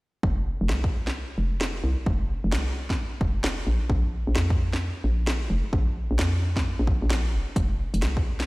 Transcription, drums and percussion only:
0.23 kick
0.69 snare
0.84 kick
1.07 snare
1.61 snare
2.06 kick
2.52 snare
2.90 kick, snare
3.21 kick
3.44 snare
3.90 kick
4.35 snare
4.50 kick
4.73 snare
5.27 snare
5.73 kick
6.19 snare
6.56 kick, snare
6.87 kick
7.10 snare
7.56 kick, closed hi-hat
7.94 closed hi-hat
8.02 snare, closed hi-hat
8.17 kick
8.40 snare, closed hi-hat

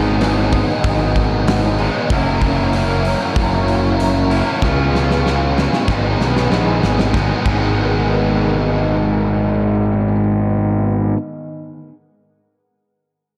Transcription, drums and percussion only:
0.21 snare, open hi-hat
0.52 kick, open hi-hat
0.84 kick, open hi-hat
1.16 kick, open hi-hat
1.48 snare, open hi-hat
1.79 open hi-hat
2.10 kick, open hi-hat
2.41 kick, open hi-hat
2.73 open hi-hat
3.05 open hi-hat
3.36 kick, open hi-hat
3.68 open hi-hat
4.00 open hi-hat
4.31 open hi-hat
4.62 kick, snare
4.95 snare
5.11 snare
5.27 snare
5.58 snare
5.73 snare
5.88 kick, snare
6.21 snare
6.37 snare
6.52 snare
6.83 snare
6.99 snare
7.14 kick, snare
7.46 kick, crash

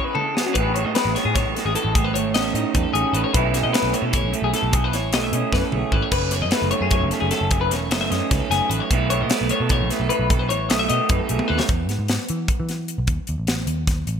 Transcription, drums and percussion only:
0.15 mid tom
0.37 snare
0.55 kick, closed hi-hat
0.76 closed hi-hat
0.95 snare, closed hi-hat
1.16 snare, closed hi-hat
1.36 kick, snare, closed hi-hat
1.56 snare, closed hi-hat
1.75 closed hi-hat
1.95 kick, closed hi-hat
2.15 closed hi-hat
2.34 snare, closed hi-hat
2.55 closed hi-hat
2.75 kick, closed hi-hat
2.95 closed hi-hat
3.15 closed hi-hat
3.34 kick, closed hi-hat
3.54 snare, closed hi-hat
3.74 snare, closed hi-hat
3.94 closed hi-hat
4.13 kick, closed hi-hat
4.34 closed hi-hat
4.54 snare, closed hi-hat
4.73 kick, closed hi-hat
4.93 snare, closed hi-hat
5.13 snare, closed hi-hat
5.33 closed hi-hat
5.53 kick, snare
5.72 mid tom
5.92 kick
6.12 kick, closed hi-hat, crash
6.31 snare, closed hi-hat
6.51 snare, closed hi-hat
6.71 closed hi-hat
6.91 kick, closed hi-hat
7.11 snare, closed hi-hat
7.31 snare, closed hi-hat
7.51 kick, closed hi-hat
7.71 snare, closed hi-hat
7.91 snare, closed hi-hat
8.12 snare, closed hi-hat
8.31 kick, snare, closed hi-hat
8.51 snare, closed hi-hat
8.71 closed hi-hat
8.91 kick, closed hi-hat
9.10 closed hi-hat
9.30 snare, closed hi-hat
9.49 closed hi-hat
9.69 kick, closed hi-hat
9.90 snare, closed hi-hat
10.10 closed hi-hat
10.30 kick, closed hi-hat
10.50 closed hi-hat
10.70 snare, closed hi-hat
10.89 closed hi-hat
11.09 kick, closed hi-hat
11.29 closed hi-hat
11.39 high tom
11.60 snare
11.69 kick, closed hi-hat
11.89 snare, closed hi-hat
12.08 snare, closed hi-hat
12.28 closed hi-hat
12.48 kick, closed hi-hat
12.69 snare, closed hi-hat
12.88 closed hi-hat
13.07 kick, closed hi-hat
13.27 closed hi-hat
13.47 snare, closed hi-hat
13.67 closed hi-hat
13.87 kick, snare, closed hi-hat
14.07 closed hi-hat

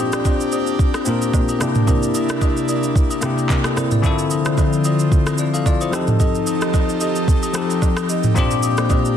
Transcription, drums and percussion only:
0.12 cross-stick, shaker
0.25 kick, high agogo, low woodblock, shaker
0.40 shaker
0.52 high agogo, shaker
0.67 shaker
0.79 kick, shaker
0.94 cross-stick, high agogo, shaker
1.06 shaker
1.21 high agogo, shaker
1.34 kick, low woodblock, shaker
1.49 high agogo, shaker
1.61 cross-stick, shaker
1.75 mid tom, shaker
1.87 kick, high agogo, shaker
2.03 shaker
2.15 high agogo, shaker
2.29 cross-stick, shaker
2.42 kick, high agogo, low woodblock, shaker
2.57 shaker
2.68 high agogo, shaker
2.83 shaker
2.96 kick, shaker
3.11 high agogo, shaker
3.22 cross-stick, shaker
3.37 high agogo, shaker
3.50 kick, clap, low woodblock, shaker
3.64 cross-stick, high agogo, shaker
3.77 cross-stick, shaker
3.91 mid tom, shaker
4.04 kick, high agogo, shaker
4.19 shaker
4.31 high agogo, shaker
4.45 cross-stick, shaker
4.58 kick, high agogo, low woodblock, shaker
4.73 shaker
4.84 high agogo, shaker
4.99 shaker
5.12 kick, shaker
5.27 cross-stick, high agogo, shaker
5.38 shaker
5.54 high agogo, shaker
5.66 kick, low woodblock, shaker
5.81 high agogo, shaker
5.93 cross-stick, shaker
6.07 mid tom, shaker
6.20 kick, high agogo, shaker
6.35 shaker
6.47 high agogo, shaker
6.61 cross-stick, shaker
6.74 kick, high agogo, low woodblock, shaker
6.89 shaker
7.01 high agogo, shaker
7.16 shaker
7.28 kick, shaker
7.43 high agogo, shaker
7.54 cross-stick, shaker
7.70 high agogo, shaker
7.82 kick, low woodblock, shaker
7.97 cross-stick, high agogo, shaker
8.09 shaker
8.23 mid tom, shaker
8.36 kick, high agogo, shaker
8.51 shaker
8.63 high agogo, shaker
8.77 cross-stick, shaker
8.90 kick, high agogo, low woodblock, shaker
9.05 shaker

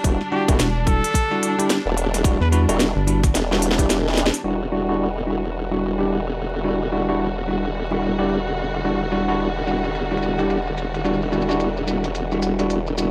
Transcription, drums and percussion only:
0.04 kick, closed hi-hat
0.21 snare
0.48 kick, closed hi-hat
0.60 snare, closed hi-hat
0.87 kick, closed hi-hat
1.04 closed hi-hat
1.14 kick, closed hi-hat
1.43 closed hi-hat
1.59 closed hi-hat
1.70 snare, closed hi-hat
1.97 closed hi-hat
2.14 snare, closed hi-hat
2.24 kick, closed hi-hat
2.42 snare
2.53 closed hi-hat
2.69 closed hi-hat
2.80 snare, closed hi-hat
3.08 closed hi-hat
3.23 kick, snare, closed hi-hat
3.35 snare, closed hi-hat
3.53 snare
3.62 closed hi-hat
3.71 snare
3.78 kick, closed hi-hat
3.90 snare, closed hi-hat
4.08 snare
4.14 snare
4.17 snare, closed hi-hat
4.26 snare
4.34 closed hi-hat
4.45 closed hi-hat, crash
4.99 closed hi-hat
5.27 shaker
5.44 closed hi-hat
5.55 closed hi-hat
5.83 closed hi-hat, shaker
5.99 closed hi-hat
6.10 closed hi-hat, shaker
6.38 closed hi-hat, shaker
6.54 closed hi-hat
6.65 closed hi-hat, shaker
6.93 closed hi-hat, shaker
7.09 closed hi-hat, shaker
7.20 closed hi-hat, shaker
7.37 shaker
7.48 closed hi-hat, shaker
7.64 closed hi-hat, shaker
7.75 closed hi-hat, shaker
7.92 shaker
8.02 closed hi-hat, shaker
8.19 closed hi-hat, shaker
8.26 closed hi-hat
8.30 closed hi-hat, shaker
8.35 closed hi-hat
8.46 shaker
8.57 closed hi-hat, shaker
8.74 closed hi-hat, shaker
8.85 closed hi-hat, shaker
9.02 shaker
9.13 closed hi-hat, shaker
9.29 closed hi-hat, shaker
9.40 closed hi-hat, shaker
9.49 shaker
9.57 shaker
9.62 shaker
9.67 closed hi-hat, shaker
9.84 closed hi-hat, shaker
9.95 closed hi-hat, shaker
10.12 shaker
10.17 closed hi-hat
10.22 shaker
10.39 closed hi-hat, shaker
10.50 closed hi-hat, shaker
10.67 shaker
10.78 closed hi-hat, shaker
10.94 closed hi-hat, shaker
11.00 shaker
11.05 closed hi-hat, shaker
11.14 shaker
11.22 shaker
11.33 closed hi-hat, shaker
11.42 shaker
11.49 closed hi-hat, shaker
11.51 shaker
11.60 closed hi-hat, shaker
11.77 shaker
11.88 closed hi-hat, shaker
12.04 closed hi-hat, shaker
12.15 closed hi-hat, shaker
12.32 shaker
12.42 closed hi-hat, shaker
12.59 closed hi-hat, shaker
12.70 closed hi-hat, shaker
12.87 shaker
12.98 closed hi-hat, shaker

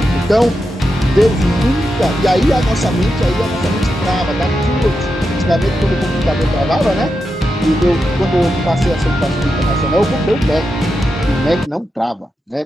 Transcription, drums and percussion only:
0.02 kick, open hi-hat
0.22 open hi-hat
0.41 snare, open hi-hat
0.62 open hi-hat
0.82 kick, open hi-hat
1.01 kick, open hi-hat
1.21 snare, open hi-hat
1.32 snare
1.42 kick, open hi-hat
1.61 kick, open hi-hat
1.82 open hi-hat
2.02 snare, open hi-hat
2.23 open hi-hat
2.43 kick, open hi-hat
2.63 kick, open hi-hat
2.83 snare, open hi-hat
2.93 snare
3.03 kick, open hi-hat
3.23 kick, open hi-hat
3.44 open hi-hat
3.54 snare
3.63 snare, open hi-hat
3.83 kick, open hi-hat
4.04 snare
4.43 mid tom
4.63 floor tom
4.82 kick, open hi-hat
5.21 snare, open hi-hat
5.62 kick, open hi-hat
5.82 kick
6.01 snare, open hi-hat
6.22 kick
6.41 kick, open hi-hat
6.80 snare, open hi-hat
7.21 open hi-hat
7.42 kick
7.62 snare, open hi-hat
7.82 kick
7.92 snare
8.02 kick, open hi-hat
8.42 snare, open hi-hat
8.82 kick, open hi-hat
9.02 kick
9.22 snare, open hi-hat
9.42 kick
9.62 kick, open hi-hat
10.02 snare, open hi-hat
10.42 kick, open hi-hat
10.81 snare, open hi-hat
11.02 kick
11.23 kick, open hi-hat
11.62 snare, open hi-hat

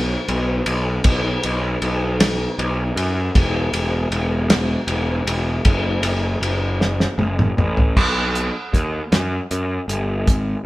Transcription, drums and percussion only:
0.28 ride
0.66 ride
1.04 kick, ride
1.43 ride
1.82 ride
2.20 snare, ride
2.59 ride
2.97 ride
3.35 kick, ride
3.73 ride
4.12 ride
4.50 snare, ride
4.88 ride
5.27 ride
5.65 kick, ride
6.03 ride
6.43 ride
6.81 snare
7.00 snare
7.19 high tom
7.39 mid tom
7.58 mid tom
7.77 floor tom
7.97 kick, crash
8.35 closed hi-hat
8.74 kick, closed hi-hat
9.12 snare, closed hi-hat
9.51 closed hi-hat
9.89 closed hi-hat
10.27 kick, closed hi-hat

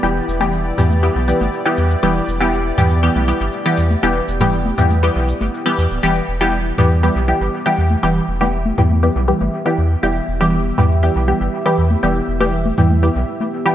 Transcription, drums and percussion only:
0.03 shaker
0.29 shaker
0.40 high conga, shaker
0.53 shaker
0.78 mid tom, shaker
0.90 high conga, shaker
1.04 shaker
1.28 shaker
1.41 high conga, shaker
1.53 shaker
1.78 shaker
1.90 shaker
2.03 shaker
2.28 shaker
2.40 shaker
2.53 shaker
2.78 mid tom, shaker
2.90 shaker
3.03 shaker
3.16 high conga
3.28 shaker
3.41 shaker
3.53 shaker
3.77 shaker
3.90 high conga, shaker
4.04 shaker
4.28 shaker
4.41 mid tom, high conga, shaker
4.53 shaker
4.66 high conga
4.78 mid tom, shaker
4.90 high conga, shaker
5.03 shaker
5.28 shaker
5.41 high conga, shaker
5.54 shaker
5.79 shaker
5.90 shaker
6.78 mid tom
7.91 high conga
8.41 high conga
8.66 high conga
8.78 mid tom
8.91 high conga
9.41 high conga
10.78 mid tom
11.91 high conga
12.40 high conga
12.66 high conga
12.78 mid tom
12.90 high conga
13.41 high conga

